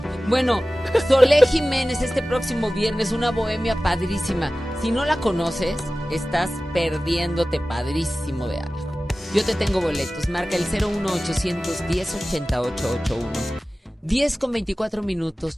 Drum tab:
CC |----------------|----------------|----------------|----------------|
HH |----------------|----------------|----------------|----------------|
SD |----------------|----------------|----------------|----------------|
BD |----------------|----------------|----------------|----------------|

CC |x---------------|----------------|
HH |xxoxxxoxxxoxxxox|xxoxxooxxxoxxxox|
SD |----o-------o---|----o-------o---|
BD |o---o---o---o---|o---o---o---o---|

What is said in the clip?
Bueno, Solé Jiménez este próximo viernes, una bohemia padrísima. Si no la conoces, estás perdiéndote padrísimo de algo. Yo te tengo boletos. Marca el 01800 1080 10 con 24 minutos.